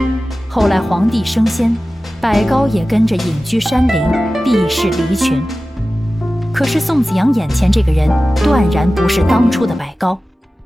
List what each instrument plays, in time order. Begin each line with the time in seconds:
Already playing: upright bass C2, grand piano A3 C4 D4 F4 G4, hollow-body jazz guitar C4
0.30 snare
0.59 upright bass E2, grand piano G3 A#3 D4 E4 G4, brush sweep, snare
1.46 snare, hi-hat pedal
2.04 snare
2.31 upright bass A1, grand piano G3 A3 C#4 E4 G4, brush sweep, snare
3.19 snare, hi-hat pedal
3.66 hollow-body jazz guitar G5
3.77 upright bass D#2
3.89 hollow-body jazz guitar E5
4.00 grand piano F3 A3
4.04 upright bass D2, grand piano C4, brush sweep
4.09 grand piano D4 E4
4.13 hollow-body jazz guitar F5
4.35 hollow-body jazz guitar D5
4.53 hollow-body jazz guitar A4
4.78 hollow-body jazz guitar F4
4.92 snare, hi-hat pedal
4.99 hollow-body jazz guitar E4
5.21 hollow-body jazz guitar C4
5.49 snare
5.77 upright bass A1, brush sweep
6.21 grand piano F4
6.63 grand piano G4, snare, hi-hat pedal
7.07 grand piano A4
7.49 upright bass C2, brush sweep, snare
8.05 grand piano D#3 A#3 C4
8.09 grand piano D4 G5
8.36 snare, hi-hat pedal
8.41 hollow-body jazz guitar G#3 G#4
8.97 hollow-body jazz guitar G3 G4
9.17 grand piano F#3 A3
9.21 upright bass F2, grand piano C4, brush sweep
9.25 hollow-body jazz guitar C4, grand piano D#4 F4
9.29 hollow-body jazz guitar C5